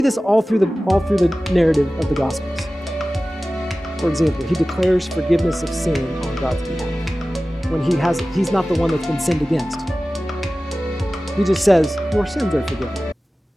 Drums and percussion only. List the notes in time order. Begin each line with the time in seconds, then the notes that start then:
0.48 high tom
0.62 mid tom
0.76 mid tom
0.90 kick, closed hi-hat
1.18 closed hi-hat
1.32 percussion blips
1.46 finger snap, kick, closed hi-hat
1.74 closed hi-hat
2.02 kick, closed hi-hat
2.16 closed hi-hat, percussion blips
2.30 closed hi-hat
2.58 finger snap, kick, closed hi-hat
2.87 closed hi-hat
3.01 percussion blips
3.15 kick, closed hi-hat
3.43 closed hi-hat
3.71 finger snap, kick, closed hi-hat
3.85 percussion blips
3.99 closed hi-hat
4.27 kick, closed hi-hat
4.41 closed hi-hat
4.55 closed hi-hat
4.69 percussion blips
4.83 finger snap, kick, closed hi-hat
5.11 closed hi-hat
5.39 kick, closed hi-hat
5.53 percussion blips
5.67 closed hi-hat
5.95 finger snap, kick, closed hi-hat
6.23 closed hi-hat
6.37 percussion blips
6.51 kick, closed hi-hat
6.65 closed hi-hat
6.79 closed hi-hat
7.07 finger snap, kick, closed hi-hat
7.21 percussion blips
7.35 closed hi-hat
7.63 kick, closed hi-hat
7.91 closed hi-hat
8.05 percussion blips
8.19 finger snap, kick, closed hi-hat
8.47 closed hi-hat
8.75 kick, closed hi-hat
8.89 closed hi-hat, percussion blips
9.04 closed hi-hat
9.31 finger snap, kick, closed hi-hat
9.59 closed hi-hat
9.73 percussion blips
9.87 kick, closed hi-hat
10.15 closed hi-hat
10.29 percussion blips
10.43 finger snap, kick, closed hi-hat
10.71 closed hi-hat
11.00 kick, closed hi-hat
11.14 closed hi-hat, percussion blips
11.28 closed hi-hat
11.56 finger snap, kick, closed hi-hat
11.84 closed hi-hat
11.98 percussion blips
12.12 kick, closed hi-hat
12.40 closed hi-hat
12.68 finger snap, kick, closed hi-hat
12.82 percussion blips
12.96 closed hi-hat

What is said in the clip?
this all through the, all through the narrative of the Gospels. For example, he declares forgiveness of sin on God's behalf when he has, he's not the one that's been sinned against. He just says, Your sins are forgiven.